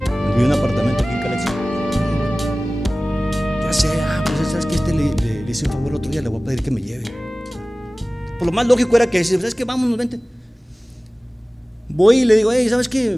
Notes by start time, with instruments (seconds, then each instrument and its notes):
Already playing: clean electric guitar F#3 A#3 C4, flugelhorn C5
0.06 fingered electric bass G1, clean electric guitar G2, string section F3 B3 G4, reed electric piano G3 B3 D4 F4, flugelhorn D5, kick, closed hi-hat
0.11 reed electric piano A4
0.54 clean electric guitar F3, closed hi-hat
0.99 fingered electric bass B1, clean electric guitar B3, kick, closed hi-hat
1.04 flugelhorn F5
1.45 clean electric guitar F3, reed electric piano G3 B3 D4 F4, flugelhorn D5, muted fingered electric bass stroke, clap, closed hi-hat
1.50 reed electric piano G#4
1.56 reed electric piano A4
1.92 fingered electric bass A1, clean electric guitar B3, closed hi-hat
2.39 clean electric guitar D4, closed hi-hat
2.85 fingered electric bass G1, clean electric guitar G2, string section C3 A#3 D#4, reed electric piano G3 A#3 C4, flugelhorn D#5, kick, closed hi-hat
2.89 reed electric piano D#4 A#4
3.33 clean electric guitar D#3, closed hi-hat
3.77 fingered electric bass G1, clean electric guitar A#3, kick, closed hi-hat
4.25 clean electric guitar D#3, reed electric piano G3 A#3 C4 D#4, clap, closed hi-hat
4.29 reed electric piano A#4
4.72 fingered electric bass F1, clean electric guitar A#3, closed hi-hat
5.18 fingered electric bass G1, clean electric guitar C4, kick, closed hi-hat
5.65 fingered electric bass F1, reed electric piano G3 A#3 C4 D#4, kick, closed hi-hat
5.70 reed electric piano G#3 G4
6.13 closed hi-hat
6.58 kick, closed hi-hat
7.04 reed electric piano G#3 A#3 C4 D#4, finger snap, closed hi-hat
7.08 reed electric piano A#4, flugelhorn C5
7.51 flugelhorn G#4, closed hi-hat
7.94 flugelhorn A4, closed hi-hat
8.00 fingered electric bass G1, flugelhorn A#4
8.43 fingered electric bass G#1, reed electric piano G#3 A#3 C4 D#4, kick, closed hi-hat
8.47 reed electric piano F#4, flugelhorn C5
8.92 closed hi-hat
9.37 fingered electric bass F#1, kick, closed hi-hat
9.82 reed electric piano G#3 A#3 C4 D#4, closed hi-hat
9.87 reed electric piano F#4, finger snap
10.31 fingered electric bass F1, closed hi-hat
10.77 fingered electric bass F#1, kick, closed hi-hat